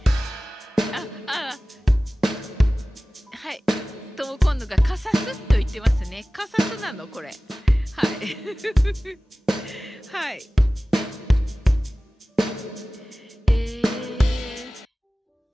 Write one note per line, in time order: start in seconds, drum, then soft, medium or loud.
0.06 kick medium
0.06 crash medium
0.24 shaker medium
0.60 shaker medium
0.78 snare loud
0.78 tambourine medium
0.78 shaker medium
0.97 shaker medium
1.33 shaker medium
1.51 shaker medium
1.70 shaker medium
1.87 kick medium
1.87 shaker medium
2.06 shaker soft
2.23 snare loud
2.23 tambourine medium
2.23 shaker medium
2.43 shaker medium
2.60 kick loud
2.78 shaker medium
2.96 shaker medium
3.15 shaker medium
3.51 shaker soft
3.68 snare loud
3.68 tambourine medium
3.68 shaker medium
3.88 shaker medium
4.23 shaker medium
4.41 kick medium
4.41 shaker medium
4.60 shaker medium
4.78 kick loud
4.96 shaker soft
5.14 snare loud
5.14 tambourine medium
5.14 shaker medium
5.33 shaker medium
5.50 kick loud
5.68 shaker medium
5.86 kick medium
5.86 shaker medium
6.04 shaker medium
6.22 shaker soft
6.40 shaker medium
6.59 snare loud
6.59 tambourine medium
6.59 shaker medium
6.78 shaker medium
7.14 shaker medium
7.32 shaker medium
7.50 snare soft
7.50 shaker soft
7.68 kick medium
7.86 shaker soft
8.03 snare loud
8.03 tambourine medium
8.03 shaker medium
8.22 shaker medium
8.59 shaker soft
8.77 kick medium
8.77 shaker medium
8.95 shaker medium
9.31 shaker medium
9.48 snare loud
9.48 tambourine medium
9.48 shaker medium
9.68 shaker medium
10.03 shaker medium
10.22 shaker medium
10.40 shaker medium
10.58 kick medium
10.76 shaker soft
10.93 snare loud
10.93 tambourine medium
10.93 shaker medium
11.12 shaker medium
11.30 kick loud
11.48 shaker soft
11.66 kick medium
11.66 shaker medium
11.85 shaker medium
12.21 shaker medium
12.38 snare loud
12.38 tambourine medium
12.38 shaker medium
12.58 shaker medium
12.76 shaker medium
12.93 shaker medium
13.12 shaker medium
13.30 shaker medium
13.48 kick loud
13.67 shaker soft
13.84 snare loud
13.84 tambourine medium
13.84 shaker medium
14.03 shaker medium
14.20 kick loud
14.20 crash medium
14.38 shaker soft
14.57 shaker medium
14.75 shaker medium